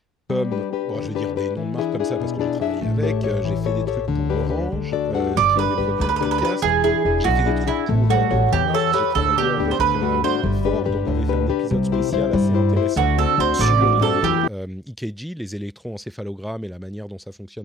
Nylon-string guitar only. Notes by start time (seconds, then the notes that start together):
0.30 G3
0.51 D4 G4 B4
0.72 D4 G4 B4
0.95 D3
1.15 D4 G4 B4
1.36 D4 G4 B4
1.57 E3
1.78 D4 E4 G#4
1.99 D4 E4 G#4
2.20 B2
2.39 D4 E4 G#4 D5
2.61 D4 E4 G#4 E5
2.81 A3
3.03 G4 A4 C#5
3.23 G4 A4 C#5
3.45 E3
3.65 G4 A4 C#5
3.87 G4 A4 C#5
4.08 D3
4.30 D4 G4 B4
4.50 D4 G4 B4
4.72 D3
4.92 D4 F#4 A4 D5
5.14 D4 F#4 A4 F#5
5.36 G3
5.56 D4 G4 B4
5.77 D4 G4 B4
5.99 D3
6.21 D4 G4 B4
6.42 D4 G4 B4
6.64 E3
6.84 D4 E4 G#4
7.05 D4 E4 G#4
7.26 B2
7.46 D4 E4 G#4
7.67 D4 E4 G#4
7.89 A3
8.09 G3 A4 C#5
8.30 G4 A4 C#5
8.52 E3
8.74 G4 A4 C#5
8.94 G4 A4 C#5
9.16 D3
9.38 B3 D4 G4
9.59 B3 D4 G4
9.80 D3
10.02 A3 D4 F#4
10.24 A3 D4 F#4
10.44 G3
10.65 D4 G4 B4
10.85 D4 G4 B4
11.07 D3
11.28 D4 G4 B4
11.49 D4 G4 B4
11.71 C3
11.92 E4 G4 C5
12.13 E4 G4 C5
12.33 G3
12.54 E4 G4 C5
12.76 E4 G4 C5
12.97 D3
13.18 C4 D4 F#4
13.38 C4 D4 F#4
13.60 A3
13.81 C4 D4 F#4
14.01 C4 D4 F#4
14.23 E3
14.43 B3 E4 G4